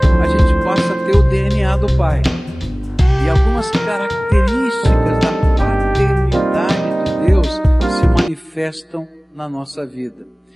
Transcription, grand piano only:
0.02 0.10 E3 soft
0.02 1.08 A3 medium
0.02 1.08 C4 medium
0.02 1.09 D4 medium
0.02 1.09 E4 medium
0.09 1.11 F3 medium
4.83 5.89 G3 medium
4.83 5.89 A#3 medium
4.83 5.89 C4 medium
4.83 5.90 D4 medium
4.83 5.90 D#4 medium
6.31 7.37 G3 medium
6.31 7.37 A#3 medium
6.31 7.38 C4 medium
6.31 7.38 D#4 medium
6.31 7.38 D5 medium
7.79 8.28 G3 medium
7.79 8.28 A#3 medium
7.79 8.28 C4 medium
7.79 8.28 D4 medium
7.79 8.28 F4 medium

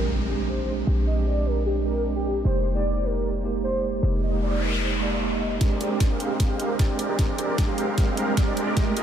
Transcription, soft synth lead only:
0.00 0.13 A#4 medium
0.48 0.72 C5 medium
1.07 1.23 D#5 medium
1.27 1.48 D5 medium
1.46 1.62 A#4 medium
1.66 1.82 G4 medium
1.86 2.10 A#4 loud
2.16 2.40 G4 loud
2.45 2.69 C5 loud
2.75 3.06 D5 medium
3.04 3.28 A#4 loud
3.64 3.88 C5 loud
4.23 4.39 D#5 medium
4.42 4.64 D5 medium
4.62 4.84 A#4 medium
4.82 4.98 C5 medium
5.02 5.26 D5 medium
5.31 5.55 D#5 loud

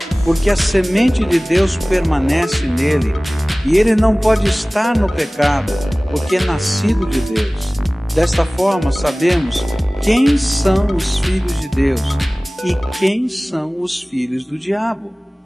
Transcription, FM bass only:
0.11 0.58 E1 loud
0.60 0.82 F#1 loud
1.56 1.79 E2 loud
2.67 3.00 E2 medium
3.02 3.24 D2 loud
3.26 3.61 D2 loud
3.63 3.85 E1 medium
3.98 4.45 G1 loud
4.47 4.69 A1 loud
5.44 5.66 G2 loud
6.54 6.87 G2 medium
6.89 7.24 G1 medium
7.50 7.73 G1 medium
7.75 7.84 G1 loud
7.85 8.32 A1 loud
8.34 8.56 B1 loud
9.31 9.53 A1 medium
10.41 10.74 A1 loud
10.76 10.98 G1 loud
11.00 11.35 G1 loud
11.38 11.60 A1 medium
11.73 12.19 D2 loud
12.21 12.43 E1 medium

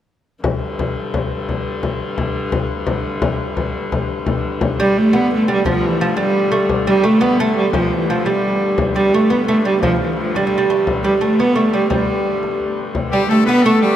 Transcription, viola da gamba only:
4.81 4.99 G3 medium
4.98 5.17 A3 medium
5.16 5.32 B3 loud
5.34 5.49 A3 medium
5.52 5.66 G3 medium
5.69 5.87 F3 medium
5.86 6.03 E3 medium
6.01 6.18 F3 medium
6.19 6.67 G3 medium
6.87 7.07 G3 loud
7.05 7.24 A3 medium
7.22 7.41 B3 medium
7.40 7.56 A3 medium
7.56 7.73 G3 medium
7.74 7.94 F3 medium
7.92 8.11 E3 medium
8.10 8.27 F3 medium
8.25 8.78 G3 medium
8.95 9.14 G3 medium
9.13 9.32 A3 medium
9.30 9.47 B3 medium
9.48 9.64 A3 medium
9.65 9.81 G3 medium
9.82 9.98 F3 medium
10.00 10.16 E3 medium
10.17 10.36 F3 medium
10.35 10.87 G3 medium
11.04 11.20 G3 medium
11.22 11.41 A3 medium
11.39 11.58 B3 medium
11.56 11.73 A3 medium
11.73 11.89 G3 medium
11.91 12.56 G3 medium
13.12 13.28 G3 medium
13.28 13.45 A3 medium
13.47 13.65 B3 loud
13.64 13.83 A3 medium
13.82 13.96 G3 medium

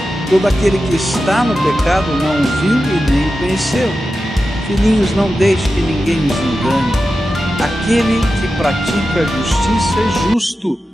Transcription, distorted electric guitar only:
0.00 0.22 F2 medium
0.00 0.23 D3 medium
0.26 0.48 F2 medium
0.26 0.48 D3 medium
0.50 0.87 F2 medium
0.50 0.87 C3 medium
0.91 1.12 F2 medium
0.91 1.13 C3 medium
1.15 1.52 F2 medium
1.15 1.52 D3 medium
1.56 1.77 F2 medium
1.56 1.77 D3 medium
1.80 2.16 F2 medium
1.80 2.16 D#3 medium
2.21 2.42 F2 medium
2.21 2.42 D#3 medium
2.44 2.80 F2 medium
2.44 2.80 D3 medium
2.85 3.06 F2 medium
2.85 3.06 D3 medium
3.08 3.45 C2 medium
3.08 3.45 G2 medium
3.48 3.70 C2 medium
3.48 3.70 G2 medium
3.73 4.09 C2 medium
3.73 4.10 A2 medium
4.13 4.34 C2 medium
4.13 4.35 A2 medium
4.36 4.73 C2 medium
4.36 4.73 A#2 medium
4.78 4.98 C2 medium
4.78 4.99 A#2 medium
5.00 5.37 C2 medium
5.00 5.37 A2 medium
5.41 5.63 C2 medium
5.41 5.63 A2 medium
5.65 6.02 G2 medium
5.65 6.02 D3 medium
6.07 6.28 G2 medium
6.07 6.28 D3 medium
6.29 6.66 G2 medium
6.29 6.67 E3 loud
6.70 6.91 G2 medium
6.70 6.92 E3 medium
6.93 7.30 G2 medium
6.93 7.31 F3 medium
7.34 7.56 G2 medium
7.34 7.56 F3 medium
7.58 7.95 G2 medium
7.58 7.95 E3 medium
7.99 8.20 G2 medium
7.99 8.20 E3 medium
8.22 8.59 G2 medium
8.22 8.59 D3 medium
8.63 8.85 G2 medium
8.63 8.85 D3 medium
8.87 9.24 G2 medium
8.87 9.24 E3 loud
9.27 9.48 G2 medium
9.27 9.49 E3 medium
9.51 9.88 G2 medium
9.51 9.88 F3 medium
9.92 10.13 G2 medium
9.92 10.13 F3 medium
10.15 10.34 G2 medium
10.15 10.34 E3 medium

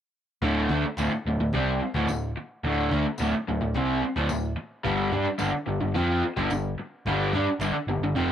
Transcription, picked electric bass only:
0.42 0.68 D1 medium
0.69 0.82 D2 loud
0.84 muted picked electric bass stroke soft
0.97 1.09 D1 medium
1.10 muted picked electric bass stroke soft
1.25 1.38 D1 medium
1.38 1.52 D1 medium
1.53 1.79 C2 medium
1.94 2.07 D1 loud
2.37 muted picked electric bass stroke soft
2.64 2.89 D1 loud
2.92 3.04 D2 loud
3.20 3.32 D1 loud
3.35 muted picked electric bass stroke soft
3.48 3.61 D1 medium
3.62 3.74 D1 medium
3.74 4.00 C2 medium
4.16 4.29 D1 medium
4.31 4.56 D1 medium
4.58 muted picked electric bass stroke soft
4.85 5.11 G1 loud
5.12 5.25 G2 loud
5.26 muted picked electric bass stroke soft
5.40 5.53 G1 medium
5.54 muted picked electric bass stroke soft
5.67 5.81 G1 medium
5.82 5.95 G1 medium
5.95 6.21 F2 medium
6.23 muted picked electric bass stroke soft
6.37 6.50 G1 loud
6.51 6.77 G1 medium
6.77 muted picked electric bass stroke soft
7.05 7.31 G1 loud
7.33 7.46 G2 medium
7.46 muted picked electric bass stroke soft
7.59 7.73 G1 loud
7.73 muted picked electric bass stroke soft
7.87 7.99 G1 medium
7.99 8.14 G1 medium
8.16 8.31 F1 medium

